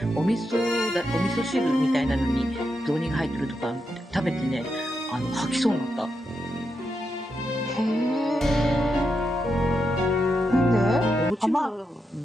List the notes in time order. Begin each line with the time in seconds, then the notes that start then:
0.01 A1 A3 A5
0.53 F4 A4 C5 D#5 F6
1.04 A#1 C#4 C#6
1.56 C4 F4 A#4 F5 C6
2.07 C#2 A#3 A#5
2.15 C4
2.21 A#3
2.58 A#3 F4 A#4 F5 A#5
3.10 C#2
3.62 F4 A#4 F5
3.87 F3 F5
4.12 D#2 F#3 F#5
4.64 D#4 F#4 A#4 D#5 D#6
5.17 A#1 C4 C6
5.70 A#3 F#4 A#4 D#5 A#5
6.25 F1 F2 A#3 A#5
6.79 A3 F4 A5
7.32 C2 C5
7.86 D#3 D#4 F4 A4 D#5
8.40 A#1 C#3 A#3 C#4 C#5 F5 A#5, concert bass drum, crash
8.93 F3 C#4 D#4 F4 C#5 F5
9.45 F1 A#3 C#4 A#4 A#5
9.97 F#3 A#3 C#4 F#4 C#5 F5 F#5
10.49 A#1 F3 C4 F4 C5 F5 A5
11.00 D#3 A3 D#4 C5 D#5 F5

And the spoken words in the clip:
お味噌だお味噌汁みたいなのに雑煮が入ってるとか食べてねあの吐きそうになった。へえなんで？お餅は、甘うん、うん。